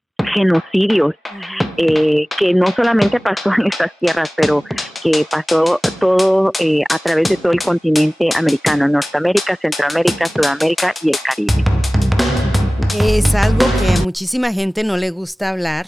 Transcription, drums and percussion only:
0.19 kick, closed hi-hat
0.55 closed hi-hat
0.90 closed hi-hat
1.25 closed hi-hat
1.43 closed hi-hat
1.60 kick, closed hi-hat
1.88 kick
1.96 closed hi-hat
2.31 closed hi-hat
2.66 closed hi-hat
2.84 closed hi-hat
3.02 kick, closed hi-hat
3.37 closed hi-hat
3.72 closed hi-hat
4.07 closed hi-hat
4.25 closed hi-hat
4.43 kick, closed hi-hat
4.71 kick
4.78 closed hi-hat
4.96 closed hi-hat
5.13 closed hi-hat
5.31 closed hi-hat
5.49 closed hi-hat
5.66 closed hi-hat
5.84 kick, closed hi-hat
6.19 closed hi-hat
6.55 closed hi-hat
6.90 closed hi-hat
7.07 closed hi-hat
7.25 kick, closed hi-hat
7.53 kick
7.61 closed hi-hat
7.96 closed hi-hat
8.31 closed hi-hat
8.49 closed hi-hat
8.66 kick, closed hi-hat
9.02 closed hi-hat
9.37 closed hi-hat
9.72 closed hi-hat
9.90 closed hi-hat
10.08 kick, closed hi-hat
10.25 closed hi-hat
10.36 kick
10.43 closed hi-hat
10.60 closed hi-hat
10.78 closed hi-hat
10.96 closed hi-hat
11.13 closed hi-hat
11.31 closed hi-hat
11.49 closed hi-hat, mid tom
11.66 mid tom
11.84 closed hi-hat
11.94 mid tom
12.02 closed hi-hat
12.12 mid tom
12.19 snare, closed hi-hat
12.37 closed hi-hat, mid tom
12.54 closed hi-hat, mid tom
12.83 mid tom
12.90 closed hi-hat
13.00 mid tom
13.25 closed hi-hat, mid tom
13.43 closed hi-hat, mid tom
13.60 snare, closed hi-hat
13.71 mid tom
13.78 closed hi-hat
13.88 mid tom
13.96 closed hi-hat

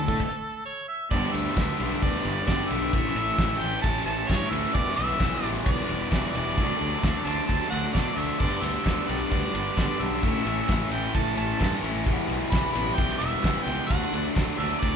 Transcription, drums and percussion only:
0.08 kick, snare
0.20 kick, crash
1.11 kick, crash
1.34 ride
1.56 kick, snare, clap, ride
1.80 ride
2.02 kick, ride
2.15 snare
2.25 ride
2.48 kick, snare, clap, ride
2.71 ride
2.93 kick, ride
3.16 ride
3.37 kick, snare, clap, ride
3.61 ride
3.84 kick, ride
3.97 snare
4.07 ride
4.28 kick, snare, clap, ride
4.53 ride
4.75 kick, ride
4.97 ride
5.20 kick, snare, clap, ride
5.43 ride
5.66 kick, ride
5.89 ride
6.12 kick, snare, clap, ride
6.35 ride
6.58 kick, ride
6.81 ride
7.03 kick, snare, clap, ride
7.27 ride
7.49 kick, ride
7.62 snare
7.72 ride
7.94 kick, snare, clap, ride
8.18 ride
8.40 kick, crash
8.63 ride
8.85 kick, snare, clap, ride
9.09 ride
9.32 kick, ride
9.55 ride
9.77 kick, snare, clap, ride
10.01 ride
10.23 kick, ride
10.47 ride
10.68 kick, snare, clap, ride
10.92 ride
11.15 kick, ride
11.27 snare
11.38 ride
11.60 kick, snare, clap, ride
11.84 ride
12.07 kick, ride
12.29 ride
12.52 kick, snare, clap, ride
12.75 ride
12.98 kick, ride
13.21 ride
13.44 kick, snare, clap, ride
13.68 ride
13.90 kick, ride
14.14 ride
14.36 kick, snare, clap, ride
14.60 ride
14.83 kick, ride

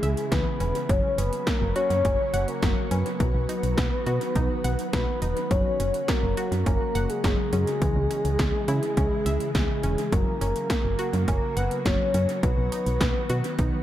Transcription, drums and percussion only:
0.03 closed hi-hat
0.17 closed hi-hat
0.32 kick, snare, closed hi-hat
0.60 closed hi-hat
0.75 closed hi-hat
0.89 kick, closed hi-hat
1.18 closed hi-hat
1.33 closed hi-hat
1.47 kick, snare, closed hi-hat
1.76 closed hi-hat
1.90 closed hi-hat
2.05 kick, closed hi-hat
2.34 closed hi-hat
2.48 closed hi-hat
2.62 kick, snare, closed hi-hat
2.91 closed hi-hat
3.06 closed hi-hat
3.20 kick, closed hi-hat
3.49 closed hi-hat
3.63 closed hi-hat
3.78 kick, snare, closed hi-hat
4.06 closed hi-hat
4.21 closed hi-hat
4.36 kick, closed hi-hat
4.64 closed hi-hat
4.79 closed hi-hat
4.93 kick, snare, closed hi-hat
5.22 closed hi-hat
5.37 closed hi-hat
5.51 kick, closed hi-hat
5.80 closed hi-hat
5.94 closed hi-hat
6.08 kick, snare, closed hi-hat
6.37 closed hi-hat
6.52 closed hi-hat
6.66 kick, closed hi-hat
6.95 closed hi-hat
7.10 closed hi-hat
7.24 kick, snare, closed hi-hat
7.53 closed hi-hat
7.67 closed hi-hat
7.82 kick, closed hi-hat
8.11 closed hi-hat
8.25 closed hi-hat
8.39 kick, snare, closed hi-hat
8.68 closed hi-hat
8.83 closed hi-hat
8.97 kick, closed hi-hat
9.26 closed hi-hat
9.40 closed hi-hat
9.55 kick, snare, closed hi-hat
9.83 closed hi-hat
9.98 closed hi-hat
10.12 kick, closed hi-hat
10.41 closed hi-hat
10.56 closed hi-hat
10.70 kick, snare, closed hi-hat
10.99 closed hi-hat
11.13 closed hi-hat
11.28 kick, closed hi-hat
11.57 closed hi-hat
11.71 closed hi-hat
11.86 kick, snare, closed hi-hat
12.14 closed hi-hat
12.29 closed hi-hat
12.43 kick, closed hi-hat
12.72 closed hi-hat
12.86 closed hi-hat
13.01 kick, snare, closed hi-hat
13.30 closed hi-hat
13.44 closed hi-hat
13.59 kick, closed hi-hat

